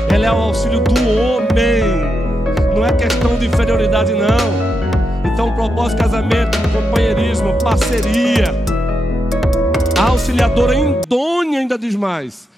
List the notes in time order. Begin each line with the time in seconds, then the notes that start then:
Already playing: C#5 D#5 F#5
0.10 G#1 G#2 B4, kick
0.32 D#2 F#3 C#5
0.53 F#1 G#3 B4
0.69 D#2
0.75 B3
0.86 G#1, kick
0.96 D#4 D#5, snare
1.17 A#1 B3 C#5
1.38 G#3 D#5
1.50 G#1, kick
1.81 E1 E3 E5
2.03 G#3 D#5
2.24 B3
2.46 D#4 C#5
2.57 D#1, kick
2.67 E4
2.79 E2
2.88 E2 D#4 B4, kick
3.10 G#1 B3, snare
3.21 E1, kick
3.31 D#5
3.43 E2
3.53 F#1 F#2 C#5, kick
3.74 F#1 E3 D#5
3.96 F#2 F#3 C#5
4.17 A#3
4.29 F#2, kick
4.39 C#4 F#5, snare
4.60 A#3 E5
4.71 E1
4.81 F#2 F#3 F#5
4.93 F#1, kick
5.24 A1 A2 A5
5.46 E3 G#5
5.67 E2 G#3
5.84 A1
5.89 A3 F#5
6.00 G#1, kick
6.10 C#4
6.21 A2
6.31 A1 A3 E5, kick, cross-stick
6.53 E2 G#3 D#5, snare
6.64 A1, kick
6.74 C#5
6.96 G#1 G#2 B4, kick, closed hi-hat
7.17 D#2 F#3 C#5
7.39 F#1 G#3 B4
7.55 D#2
7.60 B3, closed hi-hat
7.71 G#1, kick
7.81 D#4 D#5, snare, closed hi-hat
7.87 closed hi-hat
7.93 closed hi-hat
7.98 closed hi-hat
8.03 A#1 B3 C#5, closed hi-hat
8.14 closed hi-hat
8.24 G#3 D#5
8.36 G#1, kick, closed hi-hat
8.46 closed hi-hat
8.67 E1 E3 E5, closed hi-hat
8.89 G#3 D#5
9.10 B3
9.32 D#4 C#5, closed hi-hat
9.43 D#1, kick
9.53 E4, closed hi-hat
9.64 E2
9.74 E2 D#4 B4, kick, cross-stick, closed hi-hat
9.80 closed hi-hat
9.86 closed hi-hat
9.91 closed hi-hat
9.96 G#1 B3, snare
10.07 E1, kick
10.17 D#5, open hi-hat
10.29 E2
10.39 F#1 F#2 C#5, kick, closed hi-hat
10.60 F#1 E3 D#5
10.82 F#2 F#3 C#5